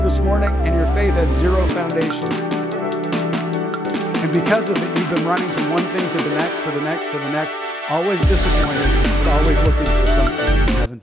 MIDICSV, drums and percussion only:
0, 0, Header, 1, 2, 480
1, 0, Start_track
1, 0, Key_signature, 1, "minor"
1, 0, Tempo, 408163
1, 75, Time_signature, 4, 2, 24, 8
1, 12770, End_track
2, 0, Start_track
2, 0, Title_t, "Drums"
2, 554, Note_on_c, 9, 76, 64
2, 671, Note_off_c, 9, 76, 0
2, 1992, Note_on_c, 9, 38, 51
2, 1992, Note_on_c, 9, 42, 85
2, 2110, Note_off_c, 9, 38, 0
2, 2110, Note_off_c, 9, 42, 0
2, 2233, Note_on_c, 9, 42, 68
2, 2350, Note_off_c, 9, 42, 0
2, 2368, Note_on_c, 9, 38, 41
2, 2474, Note_on_c, 9, 42, 82
2, 2474, Note_on_c, 9, 76, 60
2, 2485, Note_off_c, 9, 38, 0
2, 2592, Note_off_c, 9, 42, 0
2, 2592, Note_off_c, 9, 76, 0
2, 2608, Note_on_c, 9, 42, 49
2, 2660, Note_off_c, 9, 42, 0
2, 2660, Note_on_c, 9, 42, 65
2, 2713, Note_off_c, 9, 42, 0
2, 2713, Note_on_c, 9, 38, 51
2, 2713, Note_on_c, 9, 42, 52
2, 2759, Note_off_c, 9, 42, 0
2, 2759, Note_on_c, 9, 42, 65
2, 2794, Note_off_c, 9, 42, 0
2, 2794, Note_on_c, 9, 42, 83
2, 2831, Note_off_c, 9, 38, 0
2, 2911, Note_off_c, 9, 42, 0
2, 2953, Note_on_c, 9, 38, 53
2, 2953, Note_on_c, 9, 42, 78
2, 3071, Note_off_c, 9, 38, 0
2, 3071, Note_off_c, 9, 42, 0
2, 3193, Note_on_c, 9, 42, 69
2, 3310, Note_off_c, 9, 42, 0
2, 3434, Note_on_c, 9, 42, 74
2, 3552, Note_off_c, 9, 42, 0
2, 3569, Note_on_c, 9, 42, 61
2, 3675, Note_off_c, 9, 42, 0
2, 3675, Note_on_c, 9, 38, 56
2, 3675, Note_on_c, 9, 42, 53
2, 3721, Note_off_c, 9, 42, 0
2, 3721, Note_on_c, 9, 42, 67
2, 3757, Note_off_c, 9, 42, 0
2, 3757, Note_on_c, 9, 42, 83
2, 3792, Note_off_c, 9, 38, 0
2, 3874, Note_off_c, 9, 42, 0
2, 3916, Note_on_c, 9, 38, 61
2, 3916, Note_on_c, 9, 42, 86
2, 4034, Note_off_c, 9, 38, 0
2, 4034, Note_off_c, 9, 42, 0
2, 4155, Note_on_c, 9, 42, 71
2, 4273, Note_off_c, 9, 42, 0
2, 4395, Note_on_c, 9, 42, 83
2, 4395, Note_on_c, 9, 76, 61
2, 4513, Note_off_c, 9, 42, 0
2, 4513, Note_off_c, 9, 76, 0
2, 4528, Note_on_c, 9, 42, 51
2, 4581, Note_off_c, 9, 42, 0
2, 4581, Note_on_c, 9, 42, 66
2, 4635, Note_off_c, 9, 42, 0
2, 4635, Note_on_c, 9, 38, 63
2, 4635, Note_on_c, 9, 42, 51
2, 4678, Note_off_c, 9, 42, 0
2, 4678, Note_on_c, 9, 42, 65
2, 4713, Note_off_c, 9, 42, 0
2, 4713, Note_on_c, 9, 42, 83
2, 4752, Note_off_c, 9, 38, 0
2, 4831, Note_off_c, 9, 42, 0
2, 4873, Note_on_c, 9, 38, 66
2, 4873, Note_on_c, 9, 42, 80
2, 4991, Note_off_c, 9, 38, 0
2, 4991, Note_off_c, 9, 42, 0
2, 5113, Note_on_c, 9, 42, 71
2, 5231, Note_off_c, 9, 42, 0
2, 5246, Note_on_c, 9, 38, 62
2, 5351, Note_on_c, 9, 42, 81
2, 5364, Note_off_c, 9, 38, 0
2, 5469, Note_off_c, 9, 42, 0
2, 5486, Note_on_c, 9, 42, 63
2, 5593, Note_off_c, 9, 42, 0
2, 5593, Note_on_c, 9, 38, 70
2, 5593, Note_on_c, 9, 42, 50
2, 5638, Note_off_c, 9, 42, 0
2, 5638, Note_on_c, 9, 42, 70
2, 5673, Note_off_c, 9, 42, 0
2, 5673, Note_on_c, 9, 42, 84
2, 5710, Note_off_c, 9, 38, 0
2, 5790, Note_off_c, 9, 42, 0
2, 5831, Note_on_c, 9, 38, 75
2, 5831, Note_on_c, 9, 42, 83
2, 5949, Note_off_c, 9, 38, 0
2, 5949, Note_off_c, 9, 42, 0
2, 6074, Note_on_c, 9, 38, 79
2, 6074, Note_on_c, 9, 42, 67
2, 6191, Note_off_c, 9, 38, 0
2, 6191, Note_off_c, 9, 42, 0
2, 6314, Note_on_c, 9, 38, 81
2, 6314, Note_on_c, 9, 42, 81
2, 6314, Note_on_c, 9, 76, 61
2, 6432, Note_off_c, 9, 38, 0
2, 6432, Note_off_c, 9, 42, 0
2, 6432, Note_off_c, 9, 76, 0
2, 6448, Note_on_c, 9, 42, 51
2, 6501, Note_off_c, 9, 42, 0
2, 6501, Note_on_c, 9, 42, 66
2, 6555, Note_off_c, 9, 42, 0
2, 6555, Note_on_c, 9, 38, 77
2, 6555, Note_on_c, 9, 42, 51
2, 6599, Note_off_c, 9, 42, 0
2, 6599, Note_on_c, 9, 42, 64
2, 6634, Note_off_c, 9, 42, 0
2, 6634, Note_on_c, 9, 42, 81
2, 6673, Note_off_c, 9, 38, 0
2, 6751, Note_off_c, 9, 42, 0
2, 6794, Note_on_c, 9, 38, 83
2, 6794, Note_on_c, 9, 42, 81
2, 6911, Note_off_c, 9, 38, 0
2, 6911, Note_off_c, 9, 42, 0
2, 7035, Note_on_c, 9, 38, 88
2, 7035, Note_on_c, 9, 42, 68
2, 7153, Note_off_c, 9, 38, 0
2, 7153, Note_off_c, 9, 42, 0
2, 7275, Note_on_c, 9, 38, 83
2, 7275, Note_on_c, 9, 42, 81
2, 7393, Note_off_c, 9, 38, 0
2, 7393, Note_off_c, 9, 42, 0
2, 7409, Note_on_c, 9, 42, 63
2, 7516, Note_off_c, 9, 42, 0
2, 7516, Note_on_c, 9, 38, 91
2, 7516, Note_on_c, 9, 42, 51
2, 7559, Note_off_c, 9, 42, 0
2, 7559, Note_on_c, 9, 42, 68
2, 7595, Note_off_c, 9, 42, 0
2, 7595, Note_on_c, 9, 42, 84
2, 7633, Note_off_c, 9, 38, 0
2, 7713, Note_off_c, 9, 42, 0
2, 9675, Note_on_c, 9, 42, 88
2, 9675, Note_on_c, 9, 49, 109
2, 9677, Note_on_c, 9, 36, 115
2, 9793, Note_off_c, 9, 42, 0
2, 9793, Note_off_c, 9, 49, 0
2, 9794, Note_off_c, 9, 36, 0
2, 9915, Note_on_c, 9, 42, 71
2, 10033, Note_off_c, 9, 42, 0
2, 10155, Note_on_c, 9, 42, 82
2, 10155, Note_on_c, 9, 76, 61
2, 10272, Note_off_c, 9, 42, 0
2, 10272, Note_off_c, 9, 76, 0
2, 10396, Note_on_c, 9, 42, 69
2, 10513, Note_off_c, 9, 42, 0
2, 10636, Note_on_c, 9, 38, 121
2, 10636, Note_on_c, 9, 42, 83
2, 10754, Note_off_c, 9, 38, 0
2, 10754, Note_off_c, 9, 42, 0
2, 10877, Note_on_c, 9, 42, 71
2, 10994, Note_off_c, 9, 42, 0
2, 11115, Note_on_c, 9, 42, 79
2, 11233, Note_off_c, 9, 42, 0
2, 11355, Note_on_c, 9, 42, 66
2, 11356, Note_on_c, 9, 36, 60
2, 11472, Note_off_c, 9, 42, 0
2, 11473, Note_off_c, 9, 36, 0
2, 11596, Note_on_c, 9, 42, 86
2, 11713, Note_off_c, 9, 42, 0
2, 11836, Note_on_c, 9, 42, 70
2, 11953, Note_off_c, 9, 42, 0
2, 12074, Note_on_c, 9, 42, 84
2, 12074, Note_on_c, 9, 76, 63
2, 12192, Note_off_c, 9, 42, 0
2, 12192, Note_off_c, 9, 76, 0
2, 12315, Note_on_c, 9, 42, 71
2, 12432, Note_off_c, 9, 42, 0
2, 12556, Note_on_c, 9, 38, 122
2, 12556, Note_on_c, 9, 42, 86
2, 12674, Note_off_c, 9, 38, 0
2, 12674, Note_off_c, 9, 42, 0
2, 12770, End_track
0, 0, End_of_file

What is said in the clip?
this morning and your faith has zero foundation. And because of it, you've been running from one thing to the next, to the next, to the next, always disappointed, but always looking for something, and you haven't